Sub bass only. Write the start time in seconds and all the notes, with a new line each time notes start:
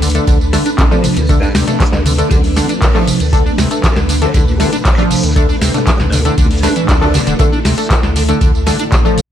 Already playing: D2
0.27 D2
0.78 A1
1.17 D2
1.55 D2
1.93 D2
2.31 D2
2.82 A1
3.20 D2
3.58 D2
3.96 D2
4.34 D2
4.85 A1
5.23 D2
5.62 D2
6.00 D2
6.38 D2
6.89 D2
7.27 D1
7.65 D2
8.03 D2
8.41 D2
8.92 A1